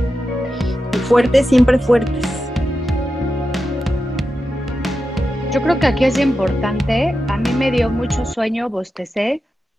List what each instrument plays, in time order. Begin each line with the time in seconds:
Already playing: picked electric bass A#1, string machine B3 D#4 A#4, clean electric guitar B3 A#4 D#5
0.28 clean electric guitar C#5
0.45 clean electric guitar D#5
0.61 picked electric bass B1, clean electric guitar F#4, kick
0.93 clean electric guitar A#4, snare
1.25 picked electric bass B1, clean electric guitar F#4, floor tom
1.58 picked electric bass C#2, string machine C4 C#4 F4, kick, floor tom
1.91 clean electric guitar D#4
2.07 floor tom
2.24 clean electric guitar G#4, snare
2.56 picked electric bass D#2, clean electric guitar D#4, kick, floor tom
2.89 clean electric guitar G#4, kick
3.21 picked electric bass C#2, clean electric guitar F4
3.54 clean electric guitar D#4, snare
3.86 picked electric bass C2, clean electric guitar F4, kick, floor tom
4.19 picked electric bass C#2, string machine A#3 G#4, kick, floor tom
4.52 clean electric guitar G#4
4.68 clean electric guitar A#4, floor tom
4.84 clean electric guitar G#4, snare
5.17 picked electric bass C2, clean electric guitar A#4, kick, floor tom
5.49 clean electric guitar G#4
5.82 picked electric bass C#2, clean electric guitar F4, kick
6.15 clean electric guitar A#4, snare
6.47 picked electric bass C2, clean electric guitar F4, floor tom
6.80 picked electric bass C#2, clean electric guitar C#3, string machine D#4 F4, kick, floor tom
7.13 clean electric guitar D#4
7.28 floor tom
7.45 clean electric guitar G#4, snare
7.78 picked electric bass D#2, clean electric guitar D#4, kick, floor tom
8.10 clean electric guitar G#4, kick